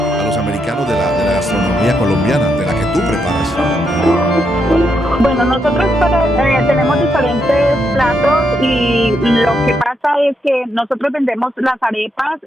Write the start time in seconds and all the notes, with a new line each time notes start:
Already playing: D2 D3 F5
0.11 G4
0.25 F4
0.41 D4
0.58 E4
0.72 F4
0.87 D2 D3 A4 D5
1.02 C2 C3
1.17 A#1 A#2
1.48 A1 A2 D4 F5
1.63 A#1 A#2
1.78 C2 C3 E5
2.07 D2 D3 D5
2.21 E2 E3
2.36 D2 D3
2.66 A1 A2 E4 C#5
2.82 E5
2.97 A#1 A#2 F5
3.12 G5
3.26 C#2 C#3 C#4 A5
3.57 D2 D3 G5
3.71 E2 E3
3.86 F2 F3 D4 F5
4.01 E5
4.16 D5
4.30 C5
4.46 A1 A2 C4 A4
4.60 G4
4.75 F4
5.04 C2 C3 E4
5.19 F4
5.34 B1 B2 G4
5.64 A1 A2 D4 A4
5.79 B4
5.93 A4
6.22 G#1 G#2 E4
6.38 B1 B2
6.52 C2 C3 F4
6.67 D2 D3
6.83 E2 E3 G#4
7.12 D2 D3 A4
7.27 B4
7.41 C2 C3 E4 C5
7.57 B1 B2
7.72 A1 A2
7.87 G1 G2
8.02 D2 D3 F4 D5
8.18 C2 C3
8.33 B1 B2
8.62 A1 A2 C5
8.77 B1 B2
8.91 C2 C3
9.23 D2 D3 G4 B4
9.37 E2 E3
9.53 D2 D3